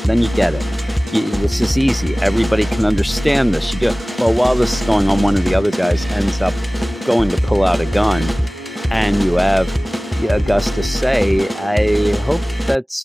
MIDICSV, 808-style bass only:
0, 0, Header, 1, 2, 480
1, 0, Start_track
1, 0, Key_signature, -5, "minor"
1, 0, Tempo, 365854
1, 75, Time_signature, 4, 2, 24, 8
1, 16731, End_track
2, 0, Start_track
2, 0, Title_t, "808-style bass"
2, 0, Program_c, 0, 38
2, 60, Note_on_c, 0, 34, 96
2, 1266, Note_on_c, 0, 37, 87
2, 1286, Note_off_c, 0, 34, 0
2, 1388, Note_off_c, 0, 37, 0
2, 1752, Note_on_c, 0, 29, 108
2, 1871, Note_off_c, 0, 29, 0
2, 1991, Note_on_c, 0, 34, 99
2, 2696, Note_off_c, 0, 34, 0
2, 2711, Note_on_c, 0, 34, 93
2, 3655, Note_off_c, 0, 34, 0
2, 3673, Note_on_c, 0, 29, 88
2, 3892, Note_off_c, 0, 29, 0
2, 3909, Note_on_c, 0, 29, 93
2, 5116, Note_on_c, 0, 32, 89
2, 5136, Note_off_c, 0, 29, 0
2, 5233, Note_off_c, 0, 32, 0
2, 5594, Note_on_c, 0, 36, 106
2, 5712, Note_off_c, 0, 36, 0
2, 5834, Note_on_c, 0, 29, 102
2, 6537, Note_off_c, 0, 29, 0
2, 6556, Note_on_c, 0, 29, 93
2, 7027, Note_off_c, 0, 29, 0
2, 7035, Note_on_c, 0, 36, 94
2, 7153, Note_off_c, 0, 36, 0
2, 7165, Note_on_c, 0, 29, 87
2, 7264, Note_off_c, 0, 29, 0
2, 7752, Note_on_c, 0, 34, 95
2, 8955, Note_on_c, 0, 37, 90
2, 8974, Note_off_c, 0, 34, 0
2, 9072, Note_off_c, 0, 37, 0
2, 9432, Note_on_c, 0, 29, 107
2, 9551, Note_off_c, 0, 29, 0
2, 9678, Note_on_c, 0, 34, 99
2, 10379, Note_off_c, 0, 34, 0
2, 10393, Note_on_c, 0, 34, 98
2, 10864, Note_off_c, 0, 34, 0
2, 10872, Note_on_c, 0, 29, 97
2, 10991, Note_off_c, 0, 29, 0
2, 11004, Note_on_c, 0, 34, 92
2, 11103, Note_off_c, 0, 34, 0
2, 11609, Note_on_c, 0, 29, 99
2, 12800, Note_on_c, 0, 32, 89
2, 12820, Note_off_c, 0, 29, 0
2, 12915, Note_off_c, 0, 32, 0
2, 13273, Note_on_c, 0, 36, 105
2, 13392, Note_off_c, 0, 36, 0
2, 13510, Note_on_c, 0, 29, 103
2, 14215, Note_off_c, 0, 29, 0
2, 14231, Note_on_c, 0, 29, 96
2, 14704, Note_off_c, 0, 29, 0
2, 14712, Note_on_c, 0, 36, 93
2, 14827, Note_off_c, 0, 36, 0
2, 14835, Note_on_c, 0, 29, 93
2, 14938, Note_off_c, 0, 29, 0
2, 15443, Note_on_c, 0, 34, 98
2, 16632, Note_on_c, 0, 37, 88
2, 16651, Note_off_c, 0, 34, 0
2, 16731, Note_off_c, 0, 37, 0
2, 16731, End_track
0, 0, End_of_file